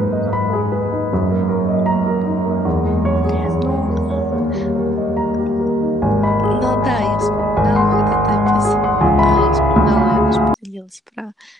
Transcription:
0.00 1.07 G#2 medium
0.00 1.13 G#3 soft
0.00 0.25 B4 soft
0.13 0.44 D#5 soft
0.33 0.64 B5 medium
0.53 0.84 G#4 soft
0.72 1.03 B4 soft
0.92 1.11 D#4 soft
1.13 2.63 F#2 medium
1.31 1.61 A#3 soft
1.49 1.80 A#4 soft
1.68 1.99 D#5 soft
1.86 2.18 A#5 medium
2.06 2.38 A#4 soft
2.26 2.58 D#4 soft
2.45 2.65 A#3 soft
2.65 3.43 E2 medium
2.84 3.17 G#3 soft
3.05 3.37 C#5 medium
3.24 3.45 G#4 soft
3.44 4.29 E2 soft
3.67 4.01 G#3 soft
3.88 4.23 A#4 soft
4.10 4.32 C#5 soft
4.32 6.01 D#2 soft
4.54 4.89 G3 soft
4.75 5.11 A#4 soft
4.98 5.32 D#5 soft
5.17 5.53 A#5 soft
5.39 5.75 G4 soft
5.60 5.96 A#4 soft
5.81 6.04 D#4 soft
6.02 7.53 G#1 medium
6.02 6.35 G#5 soft
6.23 6.42 D#5 soft
6.23 6.42 B5 medium
6.43 6.75 G#4 soft
6.64 6.81 D#5 soft
6.64 6.82 B5 soft
6.82 7.44 G#3 soft
6.82 7.14 G#5 soft
7.02 7.19 D#5 soft
7.02 7.20 B5 soft
7.21 7.51 G#4 soft
7.38 7.56 D#5 soft
7.38 7.56 B5 soft
7.57 8.97 G#1 medium
7.57 7.87 G#5 medium
7.75 7.92 F#5 soft
7.75 7.93 C6 medium
7.92 8.22 G#4 medium
8.11 8.28 F#5 soft
8.11 8.28 C6 medium
8.28 8.86 G#3 medium
8.28 8.58 G#5 medium
8.46 8.63 F#5 medium
8.46 8.63 C6 medium
8.65 8.95 G#4 medium
8.84 9.01 F#5 medium
8.84 9.01 C6 medium
9.01 9.75 C#2 medium
9.01 9.32 G#5 medium
9.18 9.36 E5 medium
9.18 9.37 B5 medium
9.37 9.69 G#4 medium
9.57 9.75 E5 soft
9.57 9.75 B5 medium
9.76 10.52 D2 medium
9.76 10.07 G#5 medium
9.96 10.14 F5 soft
9.96 10.14 B5 medium
10.16 10.47 G#4 medium
10.35 10.53 F5 soft
10.35 10.53 B5 soft

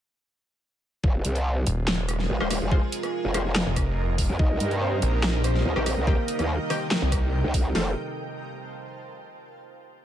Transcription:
1.04 1.23 F1 loud
1.04 7.71 C3 medium
1.04 4.36 F3 medium
1.04 4.36 G#3 medium
1.04 4.36 F4 medium
1.04 4.36 G#4 medium
1.04 7.75 A#4 medium
1.04 kick loud
1.22 1.65 C2 loud
1.22 7.75 D#5 medium
1.22 4.39 G#5 medium
1.22 closed hi-hat medium
1.35 closed hi-hat soft
1.67 2.28 D#1 medium
1.67 closed hi-hat medium
1.88 snare loud
1.88 clap medium
2.09 cross-stick medium
2.09 closed hi-hat medium
2.19 snare soft
2.30 2.39 G#1 loud
2.40 2.60 D#1 medium
2.40 2.58 G#3 medium
2.40 2.58 F4 medium
2.40 2.58 C5 loud
2.40 cross-stick medium
2.50 cross-stick medium
2.50 open hi-hat medium
2.61 2.81 F1 loud
2.71 2.83 G#3 loud
2.71 2.83 F4 medium
2.71 2.83 C5 loud
2.71 kick loud
2.92 closed hi-hat medium
3.03 cross-stick soft
3.03 closed hi-hat soft
3.24 3.65 F1 medium
3.34 3.52 G#3 medium
3.34 3.52 F4 medium
3.34 3.52 C5 medium
3.34 cross-stick medium
3.34 closed hi-hat medium
3.55 snare loud
3.55 clap medium
3.66 4.27 F1 loud
3.76 kick medium
3.76 cross-stick medium
3.76 closed hi-hat medium
4.18 kick medium
4.18 open hi-hat medium
4.29 4.38 F2 medium
4.39 4.59 C2 loud
4.39 7.72 D#3 medium
4.39 7.72 G3 medium
4.39 4.67 D#4 medium
4.39 7.72 D#4 medium
4.39 7.72 G4 medium
4.39 4.67 D#5 medium
4.39 kick loud
4.60 5.01 G2 loud
4.60 closed hi-hat medium
4.71 closed hi-hat soft
4.81 5.36 C4 medium
4.81 5.36 C5 loud
5.02 5.64 A#1 loud
5.02 closed hi-hat medium
5.23 snare loud
5.23 clap medium
5.40 7.75 G5 loud
5.44 5.99 C4 medium
5.44 5.99 C5 medium
5.44 cross-stick medium
5.44 closed hi-hat medium
5.55 snare soft
5.65 5.74 D#2 loud
5.76 5.95 A#1 medium
5.76 5.94 D#3 medium
5.76 5.94 C4 medium
5.76 5.94 G4 loud
5.76 cross-stick medium
5.86 cross-stick medium
5.86 open hi-hat medium
5.97 6.16 C2 medium
6.07 6.19 D#3 loud
6.07 7.67 A#3 medium
6.07 6.19 C4 medium
6.07 6.19 G4 loud
6.07 7.67 A#4 medium
6.07 kick loud
6.28 closed hi-hat medium
6.39 6.58 D#2 medium
6.39 cross-stick medium
6.39 closed hi-hat soft
6.70 6.88 D#3 medium
6.70 6.88 C4 medium
6.70 6.88 G4 medium
6.70 cross-stick medium
6.70 open hi-hat medium
6.91 snare loud
6.91 clap medium
7.02 7.42 C2 loud
7.12 kick medium
7.12 cross-stick medium
7.12 closed hi-hat medium
7.44 7.73 C#2 medium
7.54 kick medium
7.54 open hi-hat medium
7.75 7.95 F1 loud
7.75 7.91 A3 medium
7.75 7.91 C4 medium
7.75 7.91 F4 loud
7.75 7.91 A4 medium
7.75 9.39 C5 medium
7.75 snare loud
7.75 open hi-hat medium
7.82 9.39 F5 medium
7.88 9.39 A5 medium

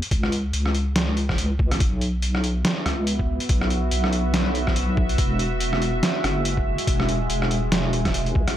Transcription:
0.02 closed hi-hat medium
0.11 0.52 C#2 loud
0.11 kick loud
0.11 closed hi-hat medium
0.23 cross-stick medium
0.32 closed hi-hat medium
0.53 1.37 C#2 medium
0.53 closed hi-hat medium
0.66 cross-stick soft
0.75 closed hi-hat medium
0.96 snare loud
0.96 closed hi-hat medium
1.17 closed hi-hat soft
1.29 kick medium
1.29 cross-stick soft
1.29 snare soft
1.38 1.73 C#2 loud
1.38 closed hi-hat medium
1.59 kick loud
1.71 1.80 B1 medium
1.71 cross-stick medium
1.71 closed hi-hat medium
1.80 2.64 B1 medium
1.80 5.15 B3 medium
1.80 8.52 F#4 medium
1.80 8.52 E5 loud
1.80 kick loud
1.80 closed hi-hat medium
2.01 closed hi-hat soft
2.22 closed hi-hat medium
2.35 cross-stick soft
2.44 closed hi-hat medium
2.65 snare loud
2.65 closed hi-hat medium
2.86 3.39 C#2 medium
2.86 cross-stick medium
2.86 closed hi-hat soft
3.07 closed hi-hat medium
3.19 kick medium
3.40 closed hi-hat medium
3.49 3.90 B1 loud
3.49 kick loud
3.49 closed hi-hat medium
3.61 cross-stick medium
3.70 closed hi-hat medium
3.91 5.17 B1 medium
3.91 closed hi-hat medium
4.04 cross-stick medium
4.13 closed hi-hat medium
4.34 snare loud
4.34 closed hi-hat medium
4.55 closed hi-hat soft
4.67 kick medium
4.67 cross-stick medium
4.67 snare soft
4.76 closed hi-hat medium
4.97 kick loud
5.09 closed hi-hat medium
5.18 6.02 E1 loud
5.18 8.53 G#3 medium
5.18 kick loud
5.18 closed hi-hat medium
5.39 closed hi-hat medium
5.60 closed hi-hat medium
5.73 cross-stick medium
5.82 closed hi-hat medium
6.03 snare loud
6.03 closed hi-hat medium
6.24 6.77 F#1 medium
6.24 cross-stick medium
6.24 closed hi-hat medium
6.45 closed hi-hat medium
6.57 kick medium
6.78 closed hi-hat medium
6.87 7.29 E1 medium
6.87 kick loud
6.87 closed hi-hat medium
7.00 cross-stick medium
7.09 closed hi-hat medium
7.30 8.35 E1 medium
7.30 closed hi-hat medium
7.42 cross-stick medium
7.51 closed hi-hat medium
7.72 snare loud
7.72 closed hi-hat medium
7.93 closed hi-hat medium
8.05 kick medium
8.05 cross-stick medium
8.05 snare soft
8.05 closed hi-hat soft
8.14 closed hi-hat medium
8.26 closed hi-hat soft
8.35 8.47 C#2 medium
8.35 kick loud
8.48 cross-stick medium
8.48 closed hi-hat medium

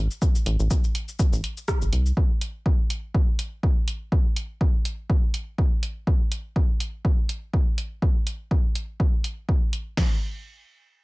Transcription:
0.11 shaker soft
0.22 kick loud
0.22 shaker medium
0.35 shaker soft
0.46 0.57 A1 loud
0.46 closed hi-hat loud
0.60 0.68 A1 medium
0.60 shaker soft
0.71 kick loud
0.71 shaker medium
0.84 shaker soft
0.95 closed hi-hat medium
1.08 shaker soft
1.19 kick loud
1.19 shaker medium
1.33 1.41 A1 loud
1.33 shaker soft
1.44 closed hi-hat medium
1.57 shaker soft
1.68 kick loud
1.68 cross-stick loud
1.68 shaker medium
1.82 1.90 G1 medium
1.82 shaker soft
1.93 2.12 C2 medium
1.93 closed hi-hat medium
2.06 shaker soft
2.17 kick loud
2.41 closed hi-hat medium
2.66 kick loud
2.90 closed hi-hat medium
3.14 kick loud
3.39 closed hi-hat medium
3.63 kick loud
3.88 closed hi-hat medium
4.12 kick loud
4.36 closed hi-hat medium
4.61 kick loud
4.85 closed hi-hat medium
5.10 kick loud
5.34 closed hi-hat medium
5.58 kick medium
5.83 closed hi-hat medium
6.07 kick loud
6.32 closed hi-hat medium
6.56 kick medium
6.80 closed hi-hat medium
7.05 kick loud
7.29 closed hi-hat medium
7.53 kick medium
7.78 closed hi-hat medium
8.02 kick loud
8.27 closed hi-hat medium
8.51 kick loud
8.75 closed hi-hat medium
9.00 kick loud
9.24 closed hi-hat medium
9.49 kick medium
9.73 closed hi-hat medium
9.97 kick loud
9.97 snare loud
9.97 crash medium

